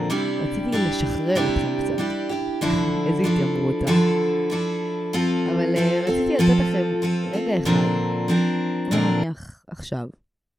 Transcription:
Already playing: C4 D4 A#4
0.10 C3 G3 D4 E4 G4
0.72 G3 D4 E4 G4
1.35 C3 G3 D4 E4 G4
1.98 G3 D4 E4 G4
2.29 D4 E4 G4
2.61 D3 F3 D4 E4 A4
3.24 F3 D4 E4 A4
3.87 D3 F3 D4 E4 A4
4.50 F3 D4 E4 A4
5.13 F3 C4 F4 A4
5.76 F3 C4 F4 A4
6.07 C4 F4 A4
6.39 F3 C4 F4 A4
7.02 F3 C4 F4 A4
7.33 C4 F4 A4
7.65 A#2 D3 F3 C4 D4 A#4
8.28 F3 C4 D4 A#4
8.91 A#2 D3 F3 C4 D4 A#4

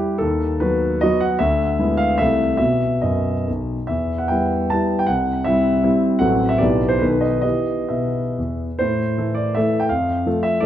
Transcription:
Already playing: G3 E4 G4
0.18 D#2 A4
0.60 F#3 B3 F#4 B4
1.01 F#3 B3 F#4 D#5
1.20 F#5
1.39 D2 E5
1.79 G#3 B3 E4
1.97 F5
2.18 C2 E3 A3 A4 E5
2.57 B2 B3 F#4 E5
3.01 F#2 D#5
3.48 B1
3.87 E2 E5
4.18 F#5
4.28 G3 B3 E4 G5
4.70 G3 B3 E4 A5
4.99 G5
5.07 C2 F#5
5.44 G3 C4 E4 E5
5.84 G3 C4 E4
6.19 A1 F#3 C4 A4 F#5
6.49 E5
6.58 B1 E3 B3 G4 D5
6.88 C5
6.99 B1 D#3 B3 A4 B4
7.21 D#5
7.41 E3 B3 G4 D#5
7.89 B2 E5
8.38 E2
8.79 A2 C5
9.17 E3 A3 A4
9.35 D5
9.55 E3 A3 A4 E5
9.80 G5
9.89 F2 F5
10.26 F3 A3 A4
10.43 E5
10.60 F3 A3 D5

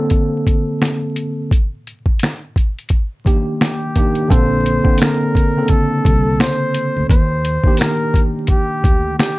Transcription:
Already playing: D3 A#3 C4 A4
0.10 kick, closed hi-hat
0.47 kick, closed hi-hat
0.82 finger snap, snare, closed hi-hat
1.16 closed hi-hat
1.51 kick, closed hi-hat
1.87 closed hi-hat
2.06 kick
2.19 snare, closed hi-hat
2.24 finger snap
2.56 kick, closed hi-hat
2.79 closed hi-hat
2.89 kick, closed hi-hat
3.25 D#3 A#3 D4 G4, kick, closed hi-hat
3.61 G4, finger snap, snare, closed hi-hat
3.96 D#3 A#3 D4 G4, kick, closed hi-hat
4.15 closed hi-hat
4.28 A#1 D3 A#3 C4 A4 C5, kick, closed hi-hat
4.66 closed hi-hat
4.83 D3 A#3 C4 D4, kick
4.98 A#4, snare, closed hi-hat, tambourine
5.03 finger snap
5.35 kick, closed hi-hat
5.56 C#3 A#3 C4 A4
5.62 D3
5.68 A4, kick, closed hi-hat
6.05 C2, kick, closed hi-hat
6.40 C5, finger snap, snare, closed hi-hat, tambourine
6.74 closed hi-hat
6.97 D2
7.09 D#2 C5, kick, closed hi-hat
7.45 closed hi-hat
7.64 D#3 A#3 D4 G4, kick
7.77 A#4, snare, closed hi-hat, tambourine
7.82 finger snap
8.14 kick, closed hi-hat
8.47 G4, kick, closed hi-hat
8.84 D2, kick, closed hi-hat
9.18 G4, finger snap, snare, tambourine
9.23 closed hi-hat

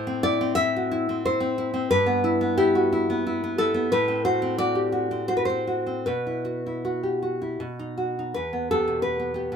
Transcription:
Already playing: A2 C5
0.07 C4
0.23 E4 D5
0.41 C4
0.55 E4 E5
0.76 F#4
0.91 E4
1.09 C4
1.25 E4 C5
1.40 C4
1.58 E4
1.74 C4
1.91 G2 B4
2.06 B3
2.24 E4
2.41 B3
2.57 E4 G4
2.75 F#4
2.92 E4
3.10 B3
3.27 E4
3.44 B3
3.58 E4 A4
3.74 B3
3.92 A2 B4
4.08 C4
4.25 F#4 C5
4.42 C4
4.58 F#4 D5
4.75 G4
4.92 F#4
5.11 C4
5.28 F#4 C5
5.37 B4
5.45 C5
5.49 C4
5.67 F#4
5.86 C4
6.06 B2 B4
6.27 E4
6.45 F#4
6.66 E4
6.85 F#4
7.03 G4
7.22 F#4
7.42 E4
7.60 B2
7.79 D#4
7.97 F#4
8.19 D#4
8.34 E2 B4
8.53 B3
8.71 B3 G4 A4
8.88 B2
9.02 B4
9.19 B3
9.34 B3 G4
9.52 B2

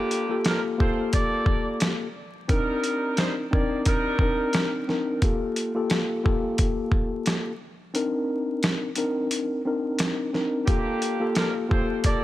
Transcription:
Already playing: D3 A#3 F4 G4 A4
0.11 closed hi-hat
0.29 A#3 F4 G4 A4
0.45 F3 D4 A#4, cross-stick, snare, closed hi-hat
0.78 A#3 C4 F4 G4 A4 C5, kick
1.13 A#3 A4 D5, kick, closed hi-hat
1.46 kick
1.80 cross-stick, snare, closed hi-hat
2.48 G3 C4 D4 D#4 A#4, kick, closed hi-hat
2.84 closed hi-hat
3.17 G3 D#4 C5, cross-stick, snare, closed hi-hat
3.51 A#3 C4 D4 D#4 G4 A#4 D5, kick
3.85 G3 D#4 A#4, kick, closed hi-hat
4.19 C4 D4 D#4 A#4, kick
4.53 cross-stick, snare, closed hi-hat
4.88 C4 D4 D#4 A#4, snare
5.22 A#3 F4 G4 A4, kick, closed hi-hat
5.56 closed hi-hat
5.74 A#3 F4 G4 A4
5.90 cross-stick, snare, closed hi-hat
6.23 A#3 F4 G4 A4, kick
6.58 kick, closed hi-hat
6.92 kick
7.26 cross-stick, snare, closed hi-hat
7.94 C4 D4 D#4 A#4, closed hi-hat
8.63 cross-stick, snare, closed hi-hat
8.95 C4 D4 D#4 A#4, closed hi-hat
9.31 closed hi-hat
9.65 C4 D4 D#4 A#4
9.99 cross-stick, snare, closed hi-hat
10.33 C4 D4 D#4 A#4, snare
10.66 D3 A#3 F4 G4 A4, kick, closed hi-hat
11.02 closed hi-hat
11.20 A#3 F4 G4 A4
11.35 F3 D4 A#4, cross-stick, snare, closed hi-hat
11.69 A#3 C4 F4 G4 A4 C5, kick
12.03 A#3 A4 D5, kick, closed hi-hat

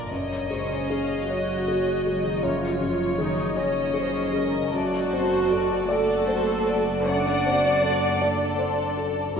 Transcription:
Already playing: D3 A#3 D4 F4 A#4 D5
0.10 F#1 F#2 C#5 D#5
0.49 C#3 G#3 C#4 C5 C#5
0.89 G#4 C#5 F5
1.28 F#3 F#4 C#5 D#5
1.68 G#4
2.06 G#3
2.23 D#3 D#4
2.41 F#2 F3 F4 C#5
2.81 C#3
3.18 D#3 D#4 G#4
3.55 C#3 C#4 C#5 D#5
3.94 G#4 C5 C#5
4.33 G#3 A#4 D#5
4.73 F#1 F#2 F#3 F#4 A4 D5
5.12 C4 C5
5.50 A4 D5
5.89 A3 F#4 A4 D5
6.28 C5
6.67 A4 D5
7.06 F#2 D4 D5 F#5
7.10 F#4
7.46 C4 C5
7.83 A4 D5
8.20 A4 D5
8.59 C5
8.97 A4
9.36 G1 G2 A#4

